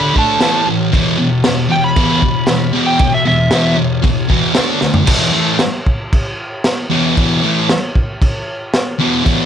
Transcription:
Already playing: distorted electric guitar D3 A3 D4, electric slide guitar B5
0.14 distorted electric guitar D3 A3 D4, kick
0.19 electric slide guitar A5
0.40 distorted electric guitar A2 E3 A3, snare, crash
0.67 distorted electric guitar A2 E3
0.92 distorted electric guitar E2 B2 E3, kick, crash
1.18 distorted electric guitar E2 B2
1.44 distorted electric guitar E2 B2, snare, crash
1.69 distorted electric guitar E2 B2, electric slide guitar G5
1.84 electric slide guitar B5
1.96 distorted electric guitar E2 B2 E3, kick, crash
2.22 distorted electric guitar E2 B2, kick
2.47 distorted electric guitar E2 B2, snare, crash
2.73 distorted electric guitar E2 B2 E3
2.87 electric slide guitar G5
2.99 distorted electric guitar E2 B2, kick, crash
3.14 electric slide guitar E5
3.26 distorted electric guitar E2 B2, electric slide guitar E5
3.51 distorted electric guitar E2 B2 E3, snare, crash
3.76 distorted electric guitar E2 B2
4.02 distorted electric guitar E2 B2, kick, crash
4.29 distorted electric guitar E2 B2 E3, kick
4.53 distorted electric guitar D3 A3 D4, snare, crash
4.80 distorted electric guitar D3 A3, snare
4.94 floor tom
5.05 distorted electric guitar E2 B2 E3, kick, crash
5.33 distorted electric guitar A2 E3 A3
5.59 snare, crash
5.86 kick
6.13 kick, crash
6.64 snare, crash
6.90 distorted electric guitar E2 B2 E3
7.16 distorted electric guitar E2 B2 E3, kick, crash
7.43 distorted electric guitar A2 E3 A3
7.69 snare, crash
7.95 kick
8.22 kick, crash
8.74 snare, crash
8.99 distorted electric guitar E2 B2 E3
9.23 distorted electric guitar E2 B2 E3, kick, crash

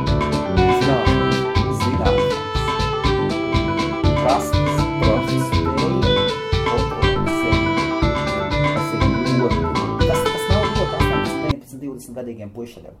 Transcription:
Already playing: clean electric guitar B4
0.07 tuba D2, trumpet A3, alto saxophone D4, nylon-string guitar E4, kick, shekere
0.21 cross-stick, low agogo
0.32 nylon-string guitar D4, clean electric guitar A4, closed hi-hat, shekere
0.45 tuba F#2, clean electric guitar G4
0.57 trumpet D4, alto saxophone F#4, clean electric guitar B4, kick, shekere
0.69 cross-stick, low agogo
0.81 tuba D2, nylon-string guitar B3, trumpet E4, alto saxophone G4, clean electric guitar A4, closed hi-hat, shekere
1.05 tuba C2, nylon-string guitar C4, clean electric guitar C5, kick, cross-stick, low agogo, shekere
1.20 nylon-string guitar C4, clean electric guitar E5
1.31 nylon-string guitar B3, closed hi-hat, shekere
1.45 clean electric guitar A4
1.55 tuba A1, nylon-string guitar A3, clean electric guitar G4, kick, high tom, low agogo, shekere
1.80 tuba G1, nylon-string guitar B3, clean electric guitar A4, mid tom, low agogo, shekere
1.94 floor tom
2.05 tuba G1, nylon-string guitar E4, alto saxophone B4, clean electric guitar B4, kick, shekere
2.18 muted clean electric guitar stroke, cross-stick, low agogo
2.30 nylon-string guitar D4, alto saxophone A4, clean electric guitar B4, closed hi-hat, shekere
2.55 clean electric guitar G4, kick, shekere
2.68 clean electric guitar A4, cross-stick, low agogo
2.79 nylon-string guitar B3, kick, closed hi-hat, shekere
2.93 clean electric guitar G4
3.04 nylon-string guitar D4, alto saxophone G4, kick, cross-stick, low agogo, shekere
3.18 tuba G1, nylon-string guitar D4, clean electric guitar A4
3.29 nylon-string guitar B3, alto saxophone E4, clean electric guitar G4, closed hi-hat, shekere
3.42 tuba E1, clean electric guitar G4
3.52 tuba G1, nylon-string guitar A3, kick, cross-stick, low agogo, shekere
3.68 clean electric guitar B4
3.77 tuba D2, nylon-string guitar B3, cross-stick, closed hi-hat, low agogo, shekere
3.93 clean electric guitar G4
4.03 tuba D2, alto saxophone D4, nylon-string guitar E4, clean electric guitar A4, kick, shekere
4.16 tuba D2, cross-stick, low agogo
4.29 nylon-string guitar D4, clean electric guitar G4, closed hi-hat, shekere
4.42 clean electric guitar D5
4.53 tuba D3, alto saxophone D4, clean electric guitar B4, kick, shekere
4.66 cross-stick, low agogo
4.78 nylon-string guitar B3, alto saxophone E4, clean electric guitar A4, kick, closed hi-hat, shekere
4.91 tuba D3
5.02 tuba C2, nylon-string guitar C4, clean electric guitar C5, kick, cross-stick, low agogo, shekere
5.16 nylon-string guitar E4, clean electric guitar B4
5.27 tuba C3, nylon-string guitar B3, clean electric guitar C5, closed hi-hat, shekere
5.41 clean electric guitar B4
5.52 tuba E2, muted nylon-string guitar stroke, kick, cross-stick, low agogo, shekere
5.66 clean electric guitar A4
5.77 tuba C2, nylon-string guitar B3, clean electric guitar G4, cross-stick, closed hi-hat, low agogo, shekere
5.91 clean electric guitar G4
6.02 tuba G1, clean electric guitar B4, alto saxophone B4, muted nylon-string guitar stroke, kick, shekere
6.16 clean electric guitar A4, cross-stick, low agogo
6.27 alto saxophone A4, clean electric guitar B4, muted nylon-string guitar stroke, closed hi-hat, shekere
6.52 clean electric guitar G4, kick, shekere
6.66 clean electric guitar A4, cross-stick, low agogo
6.77 nylon-string guitar B3, kick, closed hi-hat, shekere
6.91 clean electric guitar G4
7.02 nylon-string guitar D4, alto saxophone G4, kick, cross-stick, low agogo, shekere
7.16 tuba G1, nylon-string guitar D4, clean electric guitar A4
7.26 alto saxophone E4, clean electric guitar G4, closed hi-hat
7.41 tuba E1, clean electric guitar G4
7.52 tuba G1, nylon-string guitar A3, kick, cross-stick, low agogo, shekere
7.66 clean electric guitar B4
7.76 tuba D2, nylon-string guitar B3, cross-stick, closed hi-hat, low agogo, shekere
7.91 clean electric guitar G4
8.02 tuba D2, alto saxophone D4, nylon-string guitar E4, clean electric guitar A4, kick, shekere
8.15 tuba D2, cross-stick, low agogo
8.27 nylon-string guitar D4, clean electric guitar G4, closed hi-hat, shekere
8.40 clean electric guitar A4
8.51 tuba D3, alto saxophone D4, clean electric guitar B4, kick, shekere
8.64 cross-stick, low agogo
8.76 nylon-string guitar B3, alto saxophone E4, clean electric guitar A4, closed hi-hat
8.90 tuba D3
9.00 tuba C2, nylon-string guitar C4, clean electric guitar C5, kick, cross-stick, low agogo, shekere
9.14 nylon-string guitar C4, clean electric guitar B4
9.25 tuba C3, nylon-string guitar B3, clean electric guitar C5, closed hi-hat, shekere
9.39 clean electric guitar B4
9.50 tuba E2, nylon-string guitar A3, kick, cross-stick, low agogo, shekere
9.64 clean electric guitar A4
9.75 tuba A1, nylon-string guitar B3, clean electric guitar G4, cross-stick, closed hi-hat, low agogo, shekere
9.88 clean electric guitar G4
9.99 tuba G1, nylon-string guitar E4, clean electric guitar B4, alto saxophone B4, kick, shekere
10.13 clean electric guitar A4, cross-stick, low agogo
10.25 nylon-string guitar D4, alto saxophone A4, clean electric guitar B4, closed hi-hat, shekere
10.50 clean electric guitar G4, kick, shekere
10.63 clean electric guitar A4, cross-stick, low agogo
10.75 nylon-string guitar B3, kick, closed hi-hat, shekere
10.89 clean electric guitar G4
11.00 nylon-string guitar D4, alto saxophone G4, kick, cross-stick, low agogo, shekere
11.13 tuba G1, nylon-string guitar D4, clean electric guitar A4
11.25 nylon-string guitar B3, alto saxophone E4, clean electric guitar G4, closed hi-hat, shekere
11.38 tuba E1, clean electric guitar G4

